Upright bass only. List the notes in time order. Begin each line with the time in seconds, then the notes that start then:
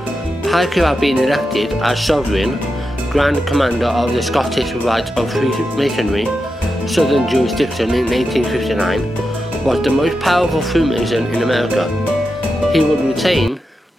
Already playing: A1
0.24 E2
0.79 D2
1.71 A1
2.07 A1
2.25 B1
3.16 F2
3.71 E2
4.62 E2
4.98 B1
5.17 A1
6.07 E2
6.61 F2
7.53 F2
7.89 E2
8.07 D2
8.97 A1
9.52 E1
10.43 B1
10.80 B1
10.98 A1
11.88 G1
12.43 E1
13.35 G1